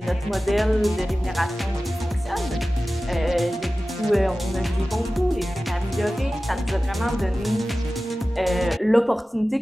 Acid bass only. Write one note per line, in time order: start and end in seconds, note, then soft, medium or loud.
0.08 0.20 A#3 medium
0.22 0.28 D#3 loud
0.33 0.38 A#2 medium
0.48 0.51 A#3 medium
0.84 0.96 F3 medium
0.98 1.04 D#3 loud
1.24 1.33 A#2 medium
1.35 1.47 A#2 medium
1.49 1.62 A#2 medium
1.60 1.72 A#3 medium
1.75 1.81 D#3 loud
1.86 1.90 A#2 medium
2.00 2.04 A#3 medium
2.37 2.48 F3 medium
2.51 2.57 D#3 loud
2.76 2.85 A#2 medium
2.87 2.99 A#2 medium
3.02 3.14 A#2 medium
3.13 3.25 A#3 medium
3.27 3.33 D#3 loud
3.38 3.43 A#2 medium
3.53 3.56 A#3 medium
3.89 4.01 F3 medium
4.03 4.09 D#3 loud
4.29 4.38 A#2 medium
4.40 4.52 A#2 medium
4.54 4.67 A#2 medium
4.65 4.77 A#3 medium
4.80 4.86 D#3 loud
4.91 4.95 A#2 medium
5.05 5.09 A#3 medium
5.42 5.53 F3 medium
5.56 5.62 D#3 loud
5.81 5.90 A#2 medium
5.92 6.04 A#2 medium
6.07 6.19 A#2 medium
6.18 6.30 A#3 medium
6.32 6.38 D#3 loud
6.43 6.48 A#2 medium
6.58 6.61 A#3 medium
6.94 7.06 F3 medium
7.09 7.15 D#3 loud
7.34 7.43 A#2 medium
7.45 7.57 A#2 medium
7.59 7.72 A#2 medium
7.70 7.82 A#3 medium
7.85 7.91 D#3 loud
7.96 8.00 A#2 medium
8.10 8.14 A#3 medium
8.46 8.58 F3 medium
8.61 8.67 D#3 loud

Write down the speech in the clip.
notre modèle de rémunération, il fonctionne. Euh, il y a beaucoup, euh, on a vu les bons coups, les trucs à améliorer. Ça nous a vraiment donné euh, l'opportunité,